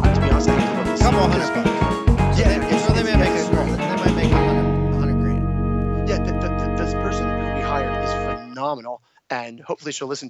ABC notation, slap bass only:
X:1
M:4/4
L:1/16
Q:"Swing 16ths" 1/4=112
K:F#mix
V:1 name="Slap bass" clef=bass
F,,,2 z A,,, z3 C,, C,,2 z3 A,,, z ^E,,, | F,,,2 z3 F,,, z C,, z2 A,,,2 z2 =A,,, ^E,,, | F,,,16- | F,,,16 |]